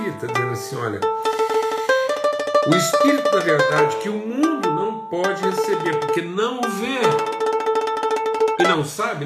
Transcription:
Already playing: E3 A3 C4 E4
0.29 A4
0.35 G4
1.02 A4
1.25 A4
1.33 A4
1.39 A4
1.50 A4
1.54 A4
1.62 A4
1.71 A4
1.77 A4
1.89 C5
2.09 D5
2.16 D5
2.24 D5
2.33 D5
2.39 D5
2.47 D5
2.54 D5
2.62 D5
2.72 E5
2.93 D5
3.00 D5
3.08 D5
3.18 D5
3.25 D5
3.33 D5
3.40 D5
3.48 D5
3.59 C5
3.72 C5
3.76 A2 A4
4.43 G4
4.63 A4
5.24 G4
5.43 A4
5.51 A4
5.57 A4
5.64 A4
5.73 A4
5.80 A4
5.86 A4
5.93 A4
6.02 A4
6.08 A4
6.63 G4
7.03 A2 A4
7.11 A4
7.19 A4
7.26 A4
7.32 A4
7.40 A4
7.46 A4
7.53 A4
7.60 A4
7.66 A4
7.75 A4
7.81 A4
7.87 A4
7.97 A4
8.03 A4
8.11 A4
8.16 A4
8.26 A4
8.34 A4
8.40 A4
8.48 A4
8.60 G5
8.64 E3 E5

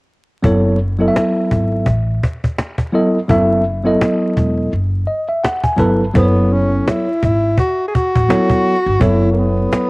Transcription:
0.42 F#1 F#3 B3 E4 A4 C#5, cajon bass
0.99 F#3 B3 E4 A4 D#5, cajon slap
1.08 E5
1.16 cajon slap
1.51 G#1, cajon bass
1.72 cajon slap
1.86 A1, cajon bass
2.23 cajon bass
2.44 cajon bass
2.58 cajon slap
2.78 cajon bass
2.92 F#3 B3 E4 A4 D#5
3.15 cajon slap
3.28 F#1 F#3 B3 E4 A4 E5, cajon bass
3.84 F#3 B3 E4 A4 D#5, cajon slap
4.01 cajon slap
4.37 E1, cajon bass
4.58 cajon slap
4.73 F#1, cajon slap
5.07 D#5
5.28 E5, cajon slap
5.44 F#5, cajon slap
5.64 G#5, cajon bass
5.77 G1 F#3 B3 E4 A4 B4 A5, cajon bass
6.01 cajon slap
6.13 F#1 F#3 B3 E4 A4 C5, cajon bass
6.22 C#5
6.52 C#4
6.72 cajon slap
6.87 E4, cajon slap
7.23 G#1 E4, cajon bass
7.43 cajon slap
7.58 F#4, cajon bass
7.88 G#4
7.95 F#4, cajon bass
8.15 A1, cajon bass
8.28 F#3 B3 E4 A4 C#5, cajon slap
8.49 cajon bass
8.86 G1, cajon slap
8.99 F#1 F#3 B3 E4 A4 C#5, cajon bass
9.32 A#3
9.38 B3
9.57 cajon slap
9.73 cajon slap

